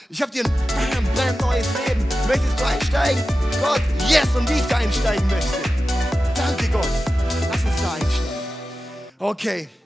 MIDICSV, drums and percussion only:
0, 0, Header, 1, 2, 480
1, 0, Start_track
1, 0, Key_signature, 2, "minor"
1, 0, Tempo, 472441
1, 459, Time_signature, 4, 2, 24, 8
1, 9243, End_track
2, 0, Start_track
2, 0, Title_t, "Drums"
2, 458, Note_on_c, 9, 36, 120
2, 465, Note_on_c, 9, 82, 47
2, 560, Note_off_c, 9, 36, 0
2, 567, Note_off_c, 9, 82, 0
2, 586, Note_on_c, 9, 82, 23
2, 688, Note_off_c, 9, 82, 0
2, 699, Note_on_c, 9, 46, 99
2, 706, Note_on_c, 9, 82, 81
2, 801, Note_off_c, 9, 46, 0
2, 808, Note_off_c, 9, 82, 0
2, 826, Note_on_c, 9, 82, 37
2, 928, Note_off_c, 9, 82, 0
2, 937, Note_on_c, 9, 39, 118
2, 938, Note_on_c, 9, 36, 125
2, 946, Note_on_c, 9, 82, 46
2, 1038, Note_off_c, 9, 39, 0
2, 1040, Note_off_c, 9, 36, 0
2, 1048, Note_off_c, 9, 82, 0
2, 1067, Note_on_c, 9, 82, 24
2, 1168, Note_off_c, 9, 82, 0
2, 1179, Note_on_c, 9, 46, 104
2, 1186, Note_on_c, 9, 82, 80
2, 1281, Note_off_c, 9, 46, 0
2, 1288, Note_off_c, 9, 82, 0
2, 1307, Note_on_c, 9, 82, 37
2, 1408, Note_off_c, 9, 82, 0
2, 1418, Note_on_c, 9, 36, 120
2, 1427, Note_on_c, 9, 82, 50
2, 1520, Note_off_c, 9, 36, 0
2, 1528, Note_off_c, 9, 82, 0
2, 1546, Note_on_c, 9, 82, 23
2, 1648, Note_off_c, 9, 82, 0
2, 1658, Note_on_c, 9, 46, 104
2, 1665, Note_on_c, 9, 82, 81
2, 1760, Note_off_c, 9, 46, 0
2, 1767, Note_off_c, 9, 82, 0
2, 1786, Note_on_c, 9, 82, 37
2, 1887, Note_off_c, 9, 82, 0
2, 1895, Note_on_c, 9, 39, 127
2, 1898, Note_on_c, 9, 36, 121
2, 1905, Note_on_c, 9, 82, 49
2, 1997, Note_off_c, 9, 39, 0
2, 2000, Note_off_c, 9, 36, 0
2, 2007, Note_off_c, 9, 82, 0
2, 2026, Note_on_c, 9, 82, 24
2, 2128, Note_off_c, 9, 82, 0
2, 2140, Note_on_c, 9, 46, 105
2, 2147, Note_on_c, 9, 82, 83
2, 2241, Note_off_c, 9, 46, 0
2, 2248, Note_off_c, 9, 82, 0
2, 2266, Note_on_c, 9, 82, 36
2, 2367, Note_off_c, 9, 82, 0
2, 2378, Note_on_c, 9, 36, 124
2, 2386, Note_on_c, 9, 82, 49
2, 2480, Note_off_c, 9, 36, 0
2, 2488, Note_off_c, 9, 82, 0
2, 2506, Note_on_c, 9, 82, 21
2, 2607, Note_off_c, 9, 82, 0
2, 2620, Note_on_c, 9, 46, 101
2, 2627, Note_on_c, 9, 82, 79
2, 2721, Note_off_c, 9, 46, 0
2, 2728, Note_off_c, 9, 82, 0
2, 2747, Note_on_c, 9, 82, 35
2, 2848, Note_off_c, 9, 82, 0
2, 2857, Note_on_c, 9, 39, 121
2, 2858, Note_on_c, 9, 36, 127
2, 2866, Note_on_c, 9, 82, 46
2, 2958, Note_off_c, 9, 39, 0
2, 2960, Note_off_c, 9, 36, 0
2, 2968, Note_off_c, 9, 82, 0
2, 2986, Note_on_c, 9, 82, 23
2, 3088, Note_off_c, 9, 82, 0
2, 3099, Note_on_c, 9, 46, 108
2, 3106, Note_on_c, 9, 82, 79
2, 3200, Note_off_c, 9, 46, 0
2, 3207, Note_off_c, 9, 82, 0
2, 3227, Note_on_c, 9, 82, 34
2, 3329, Note_off_c, 9, 82, 0
2, 3338, Note_on_c, 9, 36, 121
2, 3348, Note_on_c, 9, 82, 46
2, 3440, Note_off_c, 9, 36, 0
2, 3449, Note_off_c, 9, 82, 0
2, 3467, Note_on_c, 9, 82, 21
2, 3569, Note_off_c, 9, 82, 0
2, 3580, Note_on_c, 9, 46, 107
2, 3587, Note_on_c, 9, 82, 76
2, 3681, Note_off_c, 9, 46, 0
2, 3688, Note_off_c, 9, 82, 0
2, 3707, Note_on_c, 9, 82, 34
2, 3809, Note_off_c, 9, 82, 0
2, 3817, Note_on_c, 9, 39, 127
2, 3818, Note_on_c, 9, 36, 127
2, 3827, Note_on_c, 9, 82, 49
2, 3918, Note_off_c, 9, 39, 0
2, 3920, Note_off_c, 9, 36, 0
2, 3928, Note_off_c, 9, 82, 0
2, 3947, Note_on_c, 9, 82, 23
2, 4049, Note_off_c, 9, 82, 0
2, 4060, Note_on_c, 9, 46, 105
2, 4067, Note_on_c, 9, 82, 75
2, 4162, Note_off_c, 9, 46, 0
2, 4169, Note_off_c, 9, 82, 0
2, 4188, Note_on_c, 9, 82, 34
2, 4289, Note_off_c, 9, 82, 0
2, 4298, Note_on_c, 9, 36, 127
2, 4307, Note_on_c, 9, 82, 45
2, 4400, Note_off_c, 9, 36, 0
2, 4408, Note_off_c, 9, 82, 0
2, 4427, Note_on_c, 9, 82, 21
2, 4529, Note_off_c, 9, 82, 0
2, 4540, Note_on_c, 9, 46, 109
2, 4547, Note_on_c, 9, 82, 74
2, 4642, Note_off_c, 9, 46, 0
2, 4649, Note_off_c, 9, 82, 0
2, 4667, Note_on_c, 9, 82, 34
2, 4768, Note_off_c, 9, 82, 0
2, 4776, Note_on_c, 9, 39, 120
2, 4779, Note_on_c, 9, 36, 127
2, 4786, Note_on_c, 9, 82, 44
2, 4878, Note_off_c, 9, 39, 0
2, 4880, Note_off_c, 9, 36, 0
2, 4888, Note_off_c, 9, 82, 0
2, 4906, Note_on_c, 9, 82, 23
2, 5008, Note_off_c, 9, 82, 0
2, 5018, Note_on_c, 9, 46, 114
2, 5025, Note_on_c, 9, 82, 81
2, 5120, Note_off_c, 9, 46, 0
2, 5127, Note_off_c, 9, 82, 0
2, 5146, Note_on_c, 9, 82, 34
2, 5248, Note_off_c, 9, 82, 0
2, 5259, Note_on_c, 9, 36, 125
2, 5266, Note_on_c, 9, 82, 46
2, 5361, Note_off_c, 9, 36, 0
2, 5368, Note_off_c, 9, 82, 0
2, 5387, Note_on_c, 9, 82, 21
2, 5488, Note_off_c, 9, 82, 0
2, 5498, Note_on_c, 9, 46, 117
2, 5506, Note_on_c, 9, 82, 77
2, 5600, Note_off_c, 9, 46, 0
2, 5607, Note_off_c, 9, 82, 0
2, 5626, Note_on_c, 9, 82, 35
2, 5728, Note_off_c, 9, 82, 0
2, 5737, Note_on_c, 9, 39, 124
2, 5739, Note_on_c, 9, 36, 127
2, 5746, Note_on_c, 9, 82, 46
2, 5838, Note_off_c, 9, 39, 0
2, 5841, Note_off_c, 9, 36, 0
2, 5848, Note_off_c, 9, 82, 0
2, 5867, Note_on_c, 9, 82, 23
2, 5968, Note_off_c, 9, 82, 0
2, 5980, Note_on_c, 9, 46, 105
2, 5987, Note_on_c, 9, 82, 75
2, 6081, Note_off_c, 9, 46, 0
2, 6088, Note_off_c, 9, 82, 0
2, 6107, Note_on_c, 9, 82, 34
2, 6208, Note_off_c, 9, 82, 0
2, 6219, Note_on_c, 9, 36, 120
2, 6227, Note_on_c, 9, 82, 43
2, 6321, Note_off_c, 9, 36, 0
2, 6328, Note_off_c, 9, 82, 0
2, 6346, Note_on_c, 9, 82, 21
2, 6448, Note_off_c, 9, 82, 0
2, 6459, Note_on_c, 9, 46, 111
2, 6466, Note_on_c, 9, 82, 76
2, 6561, Note_off_c, 9, 46, 0
2, 6568, Note_off_c, 9, 82, 0
2, 6586, Note_on_c, 9, 82, 34
2, 6688, Note_off_c, 9, 82, 0
2, 6696, Note_on_c, 9, 39, 117
2, 6699, Note_on_c, 9, 36, 127
2, 6705, Note_on_c, 9, 82, 43
2, 6797, Note_off_c, 9, 39, 0
2, 6800, Note_off_c, 9, 36, 0
2, 6807, Note_off_c, 9, 82, 0
2, 6826, Note_on_c, 9, 82, 22
2, 6927, Note_off_c, 9, 82, 0
2, 6938, Note_on_c, 9, 46, 114
2, 6945, Note_on_c, 9, 82, 78
2, 7040, Note_off_c, 9, 46, 0
2, 7047, Note_off_c, 9, 82, 0
2, 7065, Note_on_c, 9, 82, 33
2, 7166, Note_off_c, 9, 82, 0
2, 7178, Note_on_c, 9, 36, 123
2, 7184, Note_on_c, 9, 82, 46
2, 7280, Note_off_c, 9, 36, 0
2, 7286, Note_off_c, 9, 82, 0
2, 7304, Note_on_c, 9, 82, 21
2, 7406, Note_off_c, 9, 82, 0
2, 7418, Note_on_c, 9, 46, 112
2, 7425, Note_on_c, 9, 82, 74
2, 7520, Note_off_c, 9, 46, 0
2, 7527, Note_off_c, 9, 82, 0
2, 7545, Note_on_c, 9, 82, 35
2, 7646, Note_off_c, 9, 82, 0
2, 7655, Note_on_c, 9, 39, 125
2, 7659, Note_on_c, 9, 36, 127
2, 7665, Note_on_c, 9, 82, 42
2, 7757, Note_off_c, 9, 39, 0
2, 7760, Note_off_c, 9, 36, 0
2, 7767, Note_off_c, 9, 82, 0
2, 7784, Note_on_c, 9, 82, 23
2, 7886, Note_off_c, 9, 82, 0
2, 7898, Note_on_c, 9, 46, 112
2, 7905, Note_on_c, 9, 82, 72
2, 7999, Note_off_c, 9, 46, 0
2, 8006, Note_off_c, 9, 82, 0
2, 8025, Note_on_c, 9, 82, 34
2, 8127, Note_off_c, 9, 82, 0
2, 8138, Note_on_c, 9, 49, 88
2, 8139, Note_on_c, 9, 36, 117
2, 8239, Note_off_c, 9, 49, 0
2, 8240, Note_off_c, 9, 36, 0
2, 9243, End_track
0, 0, End_of_file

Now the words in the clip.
Ich habe dir ein bam, brand neues Leben. Möchtest du einsteigen? Gott, yes. Und wie ich da einsteigen möchte. Danke Gott. Lass uns da einsteigen. Okay,